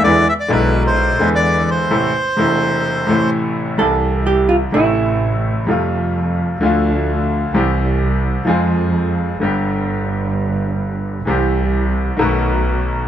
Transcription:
<<
  \new Staff \with { instrumentName = "Bandoneon" } { \time 4/4 \key a \minor \tempo 4 = 128 d''8 e''16 d''16 b'8. c''4 d''8. c''8~ | c''2. r4 | \key c \major r1 | r1 |
r1 | r1 | r1 | }
  \new Staff \with { instrumentName = "Hollow-body jazz guitar" } { \time 4/4 \key a \minor r1 | r1 | \key c \major a'4 g'8 f'8 e'2 | r1 |
r1 | r1 | r1 | }
  \new Staff \with { instrumentName = "Grand piano" } { \clef bass \time 4/4 \key a \minor <e, d e gis b e'>8 r8 <b,, b, d gis d' e'>4. <e, d e gis b e'>4. | <a,, a, c e a e'>8 r8 <e,, e, c e a e'>4. <a,, a, c e a e'>4. | \key c \major <c, c e g e'>2 <a,, a, c e a e'>2 | <f, c f g a f'>2 <d, d f a f'>2 |
<c, c e g c' g'>2 <f, f aes c' aes'>2 | <g,, g, d g b g'>1 | <c, c e g c' g'>2 <b,, b, dis a b fis'>2 | }
  \new Staff \with { instrumentName = "Double bass" } { \clef bass \time 4/4 \key a \minor e,8 r8 b,,4. e,4. | r1 | \key c \major c,2 a,,2 | f,2 d,2 |
c,2 f,2 | g,,1 | c,2 b,,2 | }
>>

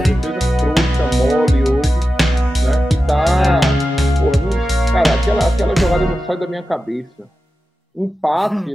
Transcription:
<<
  \new Staff \with { instrumentName = "Analog synth pad" } { \time 4/4 \key ees \minor \tempo 4 = 84 <b b' dis'' ges''>1 | <des des' aes' f''>2 <bes bes' des'' f''>2 | <ees ees' ges' f''>8 r2. r8 | }
  \new Staff \with { instrumentName = "Detuned saw bass" } { \clef bass \time 4/4 \key ees \minor b,,8 b,,8 b,,8 b,,8 b,,8 b,,8 b,,8 b,,8 | des,8 des,8 des,8 des,8 bes,,8 bes,,8 bes,,8 bes,,8 | ees,,8 r2. r8 | }
  \new DrumStaff \with { instrumentName = "Drums" } \drummode { \time 4/4 <hh bd>16 hh16 hho16 hh16 <hh sn>16 hh16 hho16 hh16 <hh bd>16 hh16 <hho bd>16 hh16 <hh sn>16 hh16 hho16 hh16 | <hh bd>16 hh16 hho16 hh16 <hh sn>16 hh16 <hho sn>16 hh16 <hh bd>16 hh16 hho16 hh16 <hh sn>16 hh16 <hho bd>16 hh16 | <hho sn tomfh>4 r4 r4 r4 | }
>>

